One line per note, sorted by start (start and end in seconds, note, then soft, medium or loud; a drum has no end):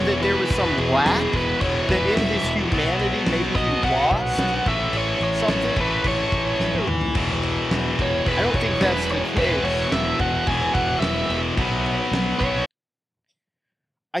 0.00 0.35 E1 loud
0.00 0.48 E2 medium
0.00 0.49 E2 medium
0.00 0.49 B2 medium
0.00 0.48 E3 medium
0.00 0.50 E3 medium
0.00 0.22 C#5 medium
0.23 0.50 B4 medium
0.23 crash medium
0.49 0.71 E1 loud
0.49 1.31 E2 medium
0.49 1.32 B2 loud
0.49 1.32 E3 loud
0.49 0.79 B4 medium
0.49 kick loud
0.49 crash medium
0.78 0.98 E1 medium
0.78 1.36 G#4 medium
0.78 crash medium
1.05 1.26 E1 loud
1.05 snare loud
1.05 crash medium
1.33 1.54 E1 medium
1.33 2.72 E2 medium
1.33 2.70 B2 medium
1.33 2.70 E3 medium
1.33 1.61 B4 medium
1.33 kick medium
1.33 crash medium
1.61 1.81 E1 medium
1.61 2.71 E2 medium
1.61 2.71 B2 medium
1.61 2.72 E3 medium
1.61 1.89 C#5 loud
1.61 kick medium
1.61 crash medium
1.88 2.09 E1 medium
1.88 2.18 B4 medium
1.88 kick medium
1.88 crash medium
2.15 2.37 E1 loud
2.15 2.55 E5 loud
2.15 snare loud
2.15 crash loud
2.44 2.64 E1 medium
2.44 crash medium
2.72 3.12 B1 loud
2.72 3.53 B2 loud
2.72 3.54 F#3 medium
2.72 3.53 B3 loud
2.72 kick loud
2.72 crash medium
3.00 crash medium
3.27 3.47 B1 medium
3.27 snare loud
3.27 crash medium
3.55 3.76 B1 loud
3.55 4.65 B2 medium
3.55 4.65 F#3 medium
3.55 4.64 B3 loud
3.55 3.84 D#5 loud
3.55 kick medium
3.55 crash medium
3.69 snare soft
3.83 4.03 B1 medium
3.83 4.64 B2 medium
3.83 4.65 F#3 medium
3.83 4.66 B3 loud
3.83 4.11 F#5 loud
3.83 kick medium
3.83 crash medium
4.10 4.31 B1 medium
4.10 4.68 F#5 loud
4.10 kick medium
4.10 crash medium
4.38 4.58 B1 loud
4.38 snare loud
4.38 crash medium
4.65 4.86 A1 medium
4.65 5.47 A2 medium
4.65 5.50 E3 loud
4.65 5.48 A3 loud
4.65 4.96 E5 loud
4.65 kick loud
4.65 crash medium
4.93 5.13 A1 loud
4.93 crash medium
4.97 5.21 C#5 medium
5.20 5.41 A1 loud
5.20 5.80 C#5 loud
5.20 crash medium
5.48 5.69 A1 medium
5.48 6.86 A2 medium
5.48 7.17 E3 medium
5.48 6.87 A3 medium
5.48 snare loud
5.48 crash medium
5.76 5.97 A1 medium
5.76 6.87 A2 medium
5.76 7.17 E3 medium
5.76 6.86 A3 medium
5.76 kick medium
5.76 crash medium
5.81 6.07 B4 medium
6.04 6.24 A1 loud
6.04 6.85 C#5 medium
6.04 kick medium
6.04 crash medium
6.32 6.52 A1 medium
6.32 kick medium
6.32 crash medium
6.59 6.80 A1 medium
6.59 snare medium
6.74 high tom medium
6.87 7.08 D#2 medium
6.87 mid tom medium
7.01 floor tom medium
7.14 7.55 E1 medium
7.14 8.00 E2 medium
7.14 7.97 B2 medium
7.14 7.97 E3 medium
7.14 kick loud
7.14 crash loud
7.43 crash medium
7.71 7.91 E1 medium
7.71 snare loud
7.71 crash medium
7.97 8.19 E1 medium
7.97 9.35 E2 medium
7.97 9.35 B2 medium
7.97 9.34 E3 medium
7.97 kick medium
7.97 crash medium
8.02 8.27 C#5 medium
8.26 8.46 E1 medium
8.26 9.35 E2 medium
8.26 9.36 B2 medium
8.26 9.36 E3 medium
8.26 8.52 B4 medium
8.26 kick medium
8.26 crash medium
8.54 8.74 E1 medium
8.54 8.82 C#5 medium
8.54 kick medium
8.54 crash medium
8.80 9.21 E1 medium
8.80 9.34 E2 medium
8.80 9.35 B2 medium
8.80 9.35 E3 medium
8.80 9.10 B4 medium
8.80 snare loud
8.80 crash medium
9.09 9.19 C#5 medium
9.09 crash medium
9.36 9.57 E1 loud
9.36 10.17 E2 medium
9.36 10.18 B2 loud
9.36 10.18 E3 loud
9.36 9.64 B4 medium
9.36 kick loud
9.36 crash medium
9.63 9.83 E1 loud
9.63 9.93 C#5 medium
9.63 crash medium
9.91 10.12 E1 medium
9.91 10.20 E5 medium
9.91 snare loud
9.91 crash medium
10.19 10.39 E1 medium
10.19 11.57 E2 medium
10.19 11.55 B2 medium
10.19 11.55 E3 medium
10.19 10.48 F#5 loud
10.19 kick medium
10.19 crash medium
10.47 10.67 E1 loud
10.47 11.56 E2 medium
10.47 11.57 B2 medium
10.47 11.57 E3 medium
10.47 10.72 G#5 loud
10.47 kick medium
10.47 crash medium
10.74 10.94 E1 medium
10.74 11.00 F#5 loud
10.74 kick loud
10.74 crash medium
11.00 11.21 E1 medium
11.00 11.55 E2 medium
11.00 11.55 B2 medium
11.00 11.56 E3 medium
11.00 11.39 E5 loud
11.00 snare loud
11.00 crash medium
11.29 11.49 E1 medium
11.29 crash medium
11.57 11.97 B1 loud
11.57 12.38 B2 loud
11.57 12.38 F#3 medium
11.57 12.37 B3 medium
11.57 kick loud
11.57 crash medium
11.86 crash medium
12.11 12.32 B1 loud
12.11 snare loud
12.11 crash medium
12.38 12.60 B1 loud
12.38 12.66 B2 medium
12.38 12.66 F#3 medium
12.38 12.66 B3 medium
12.38 12.66 C#5 medium
12.38 kick medium
12.38 crash medium
12.55 snare soft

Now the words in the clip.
that there was some lack, that in his humanity maybe he lost something? I don't think that's the case. I